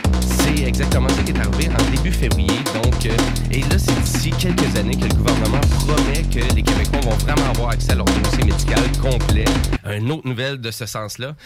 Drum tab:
CC |----------------|----------------|----------------|----------------|
HH |x-x-xxxxx-x-x-x-|x-x-x-x-x-x-x-xx|x-x-xxxxx-x-x-x-|x-x-x-x-x-x-x-x-|
TB |--x---x--xx---x-|--x---x--xx---x-|--x---x--xx---x-|--x--xx--xx--xx-|
SD |-o-ooo---o--oo-o|-o-oooo-----oooo|-o-ooo---o--oo-o|-o-oooo--o--oooo|
BD |o---------o--o--|----------o-----|o---------o--o--|----------o-----|

CC |x---------------|----------------|----------------|
HH |x-x-xxxxx-x-x-x-|x-x-x-x-x-x-x-xx|x-x-xxxxx-x-x-x-|
TB |--x---x--xx---x-|--x---x--xx---x-|--x---x--xx---x-|
SD |-o-ooo---o--oo-o|-o-oooo-----oooo|-o-ooo---o--oo-o|
BD |o---------o--o--|----------o-----|o---------o--o--|